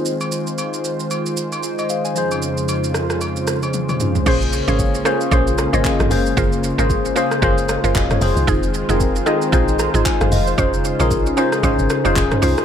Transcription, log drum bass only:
X:1
M:4/4
L:1/16
Q:"Swing 16ths" 1/4=114
K:Bbm
V:1 name="Log drum bass" clef=bass
z16 | z16 | B,,,3 A,,,3 z2 B,,,3 A,,, z A,,, G,,,2 | G,,,3 A,,,3 z2 G,,,3 G,,, F,,,2 F,,, C,, |
F,,,3 F,,,3 z2 B,,,3 A,,, z A,,, F,,,2 | F,,,3 B,,,3 z2 A,,, A,,, z F,,, F,,, z C,, z |]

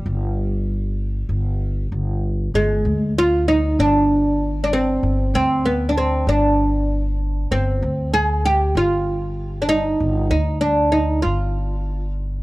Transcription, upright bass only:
X:1
M:4/4
L:1/8
Q:1/4=96
K:none
V:1 name="Upright bass" clef=bass
G,,,4 G,,,2 G,,,2 | G,,, D,,3 G,,,4 | G,,, D,,3 G,,,4 | G,,, D,,3 G,,,4 |
G,,, D,,3 G,,,4 |]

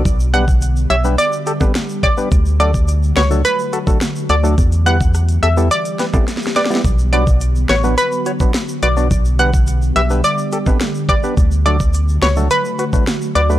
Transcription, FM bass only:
X:1
M:4/4
L:1/8
Q:1/4=106
K:Glyd
V:1 name="FM bass" clef=bass
B,,,3 B,,, z4 | D,,3 C,, z3 D,, | E,,3 E,, z4 | B,,,3 A,,, z3 B,,, |
B,,,3 B,,, z4 | D,,3 C,, z3 D,, |]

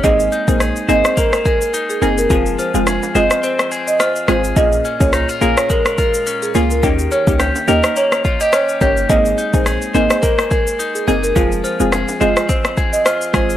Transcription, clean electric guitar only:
X:1
M:4/4
L:1/16
Q:"Swing 16ths" 1/4=106
K:Abmix
V:1 name="Clean electric guitar"
A,2 E2 A2 c2 B,2 A2 E2 A2 | F,2 F2 A2 c2 C2 A2 F2 A2 | B,,2 D2 E F B2 A,2 F2 D2 F2 | E,2 D2 =G2 B2 B,2 F G D2 G2 |
A,2 E2 A2 c2 B,2 A2 E2 A2 | F,2 F2 A2 c2 C2 A2 F2 A2 |]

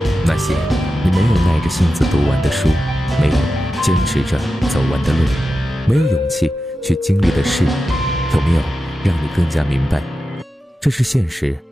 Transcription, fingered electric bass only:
X:1
M:4/4
L:1/8
Q:"Swing" 1/4=92
K:Cmix
V:1 name="Fingered electric bass" clef=bass
G,,, G,,, D,, D,, E,, E,, G,, G,, | C,, C,, G,, G,, A,, A,, C, C, | C,, z4 z _D,, _D, | C,,8 |]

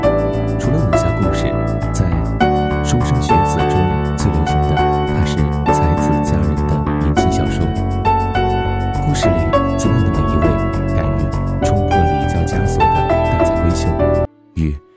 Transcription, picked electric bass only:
X:1
M:4/4
L:1/8
Q:1/4=101
K:D
V:1 name="Picked electric bass" clef=bass
A,,, A,,, A,,, A,,, A,,, A,,, A,,, A,,, | D,, D,, D,, D,, D,, D,, D,, D,, | D,, D,, D,, D,, D,, D,, D,, D,, | F,,, F,,, F,,, F,,, F,,, F,,, F,,, F,,, |
F,,, F,,, F,,, F,,, F,,, F,,, F,,, E,,,- | E,,, E,,, E,,, E,,, E,,, E,,, E,,, E,,, |]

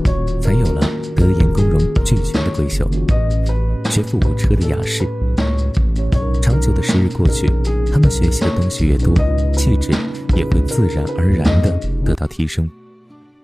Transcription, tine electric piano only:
X:1
M:4/4
L:1/16
Q:"Swing 16ths" 1/4=79
K:D#m
V:1 name="Tine electric piano"
[D,A,CEF]6 [D,A,CEG]8 z [D,A,CEF] | [=A,,=A,B,C=GB]6 [A,,A,CGB]8 z [A,,A,CGc] | [B,,B,CDGA]6 [C,B,CDG]8 z [B,,B,CDB] | [C,CD=E^EB]6 [C,CDEG]8 z [C,CDEG] |]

